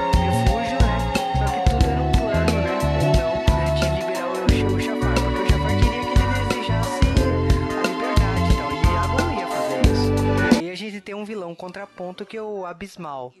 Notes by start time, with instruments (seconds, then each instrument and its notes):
Already playing: tine electric piano F3 C#4 G#4 C5, violin section G#4 C#5 A#5, vibraphone A#5
0.00 clean electric guitar G#3 C#4 F4 C#5
0.13 fingered electric bass F2, vibraphone G5, muted clean electric guitar stroke, kick, closed hi-hat
0.33 fingered electric bass A#2, muted clean electric guitar stroke, closed hi-hat
0.46 vibraphone F5, muted clean electric guitar stroke, kick, closed hi-hat
0.67 muted fingered electric bass stroke
0.79 fingered electric bass A#1, clean electric guitar G#3 C#4 F4 C5, vibraphone G#5, kick, closed hi-hat
0.99 muted clean electric guitar stroke, closed hi-hat
1.13 vibraphone G5, muted clean electric guitar stroke, muted fingered electric bass stroke, cross-stick, closed hi-hat
1.33 fingered electric bass C2, muted clean electric guitar stroke, cross-stick
1.46 clean electric guitar G#3 C#4 F4 C#5, vibraphone F#5, closed hi-hat
1.65 fingered electric bass C#2, clean electric guitar G#3 C#4 F4 C5, kick, closed hi-hat
1.78 fingered electric bass D2, clean electric guitar F#3 C4 E4 B4, tine electric piano C4 E4 F#4, violin section F#4 E5 A5, kick, closed hi-hat
1.83 tine electric piano B4
2.13 muted clean electric guitar stroke, kick, closed hi-hat
2.18 vibraphone E5
2.32 fingered electric bass E2, clean electric guitar F#3 C4 E4 C5, closed hi-hat
2.45 muted clean electric guitar stroke, cross-stick, closed hi-hat
2.52 vibraphone D5
2.66 clean electric guitar F#3 C4 E4 C5, closed hi-hat
2.80 fingered electric bass D2, muted clean electric guitar stroke, closed hi-hat
2.99 fingered electric bass D3, muted clean electric guitar stroke, closed hi-hat
3.03 vibraphone E5
3.13 muted clean electric guitar stroke, kick, closed hi-hat
3.32 muted clean electric guitar stroke, muted fingered electric bass stroke
3.46 fingered electric bass D2, clean electric guitar F#3 C4 E4 B4, kick, closed hi-hat
3.66 muted clean electric guitar stroke, closed hi-hat
3.81 muted clean electric guitar stroke, cross-stick, closed hi-hat
4.01 muted clean electric guitar stroke, closed hi-hat
4.15 clean electric guitar F#3 C4 E4 C5, closed hi-hat
4.34 clean electric guitar F#3 C4 E4 B4, closed hi-hat
4.46 fingered electric bass G1, clean electric guitar A3 D4 F#4 B4, tine electric piano B3 D4 F#4, violin section F#4 D5 B5, kick, closed hi-hat
4.51 tine electric piano A4
4.69 closed hi-hat
4.81 muted clean electric guitar stroke, closed hi-hat
5.01 fingered electric bass B1, clean electric guitar A3 D4 F#4 C#5, closed hi-hat
5.15 muted clean electric guitar stroke, cross-stick, closed hi-hat
5.34 clean electric guitar A3 D4 F#4 C#5, closed hi-hat
5.49 fingered electric bass D2, muted clean electric guitar stroke, kick, closed hi-hat
5.68 fingered electric bass G2, muted clean electric guitar stroke, closed hi-hat
5.82 muted clean electric guitar stroke, kick, closed hi-hat
6.02 muted clean electric guitar stroke, muted fingered electric bass stroke, closed hi-hat
6.16 fingered electric bass G1, clean electric guitar A3 D4 F#4 B4, kick, closed hi-hat
6.35 muted clean electric guitar stroke, closed hi-hat
6.50 muted fingered electric bass stroke, muted clean electric guitar stroke, cross-stick, closed hi-hat
6.68 fingered electric bass A1, muted clean electric guitar stroke
6.82 clean electric guitar A3 D4 F#4 C#5, closed hi-hat
7.02 fingered electric bass E1, clean electric guitar A3 D4 F#4 B4, kick, closed hi-hat
7.14 fingered electric bass F1, clean electric guitar A3 D#4 F4 C5, tine electric piano C4 D#4 G4, violin section A4 F5 C6, kick, closed hi-hat
7.19 tine electric piano A4
7.49 muted clean electric guitar stroke, kick, closed hi-hat
7.69 clean electric guitar A3 D#4 F4 D#5, muted fingered electric bass stroke, closed hi-hat
7.84 cross-stick, closed hi-hat
8.02 clean electric guitar A3 D#4 F4 D#5, closed hi-hat
8.16 fingered electric bass A1, muted clean electric guitar stroke, kick, closed hi-hat
8.36 fingered electric bass F2, muted clean electric guitar stroke, closed hi-hat
8.50 muted clean electric guitar stroke, kick, closed hi-hat
8.69 muted clean electric guitar stroke, muted fingered electric bass stroke, closed hi-hat
8.83 fingered electric bass F1, clean electric guitar A3 D#4 F4 C5, tine electric piano C6, kick, closed hi-hat
9.03 tine electric piano A5, muted clean electric guitar stroke, closed hi-hat
9.17 tine electric piano G5, muted clean electric guitar stroke, cross-stick, closed hi-hat
9.36 tine electric piano F5, muted clean electric guitar stroke, cross-stick
9.50 clean electric guitar A3 D#4 F4 D#5, tine electric piano F5, open hi-hat
9.70 clean electric guitar A3 D#4 F4 C5, closed hi-hat
9.81 fingered electric bass G1, string section G3 D4 A4 B4, tine electric piano B3 D4 G4, clean electric guitar B3 D4 F#4, kick, closed hi-hat
9.86 violin section G4 D5 A5, tine electric piano A4, clean electric guitar B4
10.04 muted clean electric guitar stroke, closed hi-hat
10.17 muted clean electric guitar stroke, closed hi-hat
10.37 clean electric guitar B3 D4 F#4 C#5, closed hi-hat
10.51 vibraphone D5, muted fingered electric bass stroke, snare, closed hi-hat